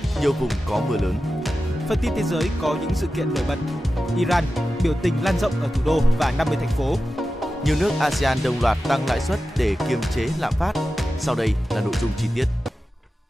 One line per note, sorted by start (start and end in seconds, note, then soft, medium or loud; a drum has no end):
0.04 0.19 D#2 loud
0.04 3.81 D#3 medium
0.04 7.62 A#3 medium
0.04 3.81 C#4 medium
0.04 3.81 F#4 medium
0.04 1.93 F5 medium
0.04 kick loud
0.04 crash medium
0.16 0.51 C#4 medium
0.16 0.51 D#4 medium
0.16 0.51 F#4 medium
0.16 0.51 A#4 medium
0.28 0.43 D#3 medium
0.51 0.67 D#2 loud
0.51 kick loud
0.51 snare medium
0.51 clap loud
0.75 0.91 D#3 loud
0.75 1.17 C#4 medium
0.75 1.17 D#4 medium
0.75 1.17 F#4 medium
0.75 1.18 A#4 loud
0.99 1.15 D#2 loud
0.99 kick loud
1.23 1.38 D#3 loud
1.46 1.72 D#2 loud
1.46 1.82 C#4 medium
1.46 1.82 D#4 medium
1.46 1.82 F#4 medium
1.46 1.82 A#4 loud
1.46 kick loud
1.46 snare medium
1.46 clap loud
1.71 1.86 D#3 medium
1.94 2.10 D#2 loud
1.94 3.83 D#4 medium
1.94 kick loud
2.06 2.41 C#4 medium
2.06 2.41 D#4 medium
2.06 2.41 F#4 medium
2.06 2.41 A#4 loud
2.18 2.34 D#3 medium
2.41 2.57 D#2 medium
2.41 kick loud
2.41 snare medium
2.41 clap loud
2.66 2.81 D#3 loud
2.66 3.08 C#4 medium
2.66 3.08 D#4 medium
2.66 3.08 F#4 medium
2.66 3.08 A#4 loud
2.90 3.05 D#2 loud
2.90 kick medium
3.13 3.29 D#3 medium
3.36 3.53 D#2 loud
3.36 3.72 C#4 medium
3.36 3.72 D#4 medium
3.36 3.72 F#4 medium
3.36 3.72 G#4 medium
3.36 kick loud
3.36 snare medium
3.36 clap loud
3.61 3.77 D#3 loud
3.85 4.00 A#1 loud
3.85 7.38 C#4 medium
3.85 7.62 F4 medium
3.85 kick loud
3.85 closed hi-hat medium
3.96 4.32 A#3 medium
3.96 4.32 C#4 medium
3.96 4.32 F4 medium
3.96 4.32 A#4 medium
4.08 4.24 A#2 loud
4.08 closed hi-hat medium
4.31 4.48 A#1 medium
4.31 kick loud
4.31 snare medium
4.31 clap loud
4.31 closed hi-hat medium
4.56 4.72 A#2 loud
4.56 4.98 A#3 medium
4.56 4.98 C#4 medium
4.56 4.98 F4 medium
4.56 4.98 A#4 medium
4.56 closed hi-hat medium
4.80 4.96 A#1 loud
4.80 kick loud
4.80 closed hi-hat medium
5.04 5.19 A#2 loud
5.04 closed hi-hat medium
5.27 5.43 A#1 loud
5.27 5.63 A#3 medium
5.27 5.63 C#4 medium
5.27 5.63 F4 medium
5.27 5.63 A#4 loud
5.27 kick loud
5.27 snare medium
5.27 clap loud
5.27 closed hi-hat medium
5.51 5.67 A#2 loud
5.51 closed hi-hat medium
5.75 5.91 A#1 loud
5.75 kick loud
5.75 closed hi-hat medium
5.87 6.22 A#3 medium
5.87 6.22 C#4 medium
5.87 6.22 F4 medium
5.87 6.22 A#4 loud
5.99 6.15 A#2 loud
5.99 closed hi-hat medium
6.22 6.38 A#1 loud
6.22 kick loud
6.22 snare medium
6.22 clap loud
6.22 closed hi-hat medium
6.46 6.72 A#2 loud
6.46 6.89 A#3 medium
6.46 6.89 C#4 medium
6.46 6.89 F4 medium
6.46 6.89 A#4 loud
6.46 closed hi-hat medium
6.71 6.96 A#1 loud
6.71 kick loud
6.71 closed hi-hat medium
6.94 7.10 A#2 loud
6.94 closed hi-hat medium
7.18 7.42 A#3 medium
7.18 7.41 C#4 medium
7.18 7.42 F4 medium
7.18 7.41 A#4 medium
7.42 7.61 C#4 medium
7.42 7.61 D#4 medium
7.42 7.61 F#4 medium
7.42 7.61 A#4 loud
7.66 7.81 D#2 loud
7.66 kick loud
7.66 closed hi-hat medium
7.66 crash loud
7.66 downlifter medium
7.89 8.05 D#3 medium
7.89 8.46 C#4 loud
7.89 8.46 D#4 medium
7.89 8.46 F#4 medium
7.89 8.46 A#4 loud
7.89 open hi-hat medium
8.12 8.29 D#2 loud
8.12 kick loud
8.12 snare medium
8.12 clap loud
8.12 clap medium
8.12 closed hi-hat medium
8.37 8.53 D#3 loud
8.37 open hi-hat medium
8.61 8.76 D#2 loud
8.61 kick loud
8.61 closed hi-hat medium
8.85 9.00 D#3 loud
8.85 8.99 C#4 loud
8.85 8.99 D#4 medium
8.85 8.99 F#4 medium
8.85 8.99 A#4 loud
8.85 open hi-hat medium
9.08 9.34 D#2 loud
9.08 9.51 C#4 medium
9.08 9.51 D#4 medium
9.08 9.51 F#4 medium
9.08 9.51 G#4 medium
9.08 kick loud
9.08 snare medium
9.08 clap loud
9.08 clap medium
9.08 closed hi-hat medium
9.32 9.48 D#3 medium
9.32 open hi-hat medium
9.56 9.72 D#2 loud
9.56 kick loud
9.56 closed hi-hat medium
9.80 9.95 D#3 medium
9.80 10.36 C#4 loud
9.80 10.36 D#4 medium
9.80 10.36 F#4 medium
9.80 10.36 A#4 loud
9.80 open hi-hat medium
10.03 10.19 D#2 loud
10.03 kick loud
10.03 snare medium
10.03 clap loud
10.03 clap medium
10.03 closed hi-hat medium
10.27 10.43 D#3 loud
10.27 open hi-hat medium
10.51 10.67 D#2 loud
10.51 kick loud
10.51 closed hi-hat medium
10.75 10.91 D#3 loud
10.75 10.89 C#4 loud
10.75 10.89 D#4 medium
10.75 10.89 F#4 medium
10.75 10.89 A#4 loud
10.75 open hi-hat medium
10.98 11.15 D#2 loud
10.98 11.41 C#4 medium
10.98 11.41 D#4 medium
10.98 11.41 F#4 medium
10.98 11.41 A#4 medium
10.98 kick loud
10.98 snare medium
10.98 clap loud
10.98 clap medium
10.98 closed hi-hat medium
11.23 11.38 D#3 loud
11.23 open hi-hat medium
11.47 11.62 A#1 loud
11.47 kick loud
11.47 closed hi-hat medium
11.70 11.86 A#2 loud
11.70 12.26 A#3 loud
11.70 12.26 C#4 medium
11.70 12.27 F4 medium
11.70 12.27 A#4 loud
11.70 open hi-hat medium
11.93 12.10 A#1 loud
11.93 kick loud
11.93 snare medium
11.93 clap loud
11.93 clap medium
11.93 closed hi-hat medium
12.18 12.34 A#2 loud
12.18 open hi-hat medium
12.42 12.57 A#1 loud
12.42 kick loud
12.42 closed hi-hat medium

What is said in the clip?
nhiều vùng có mưa lớn. Phần tin thế giới có những sự kiện nổi bật. Iran biểu tình lan rộng ở thủ đô và 50 thành phố. Nhiều nước ASEAN đồng loạt tăng lãi suất để kiềm chế lạm phát. Sau đây là nội dung chi tiết.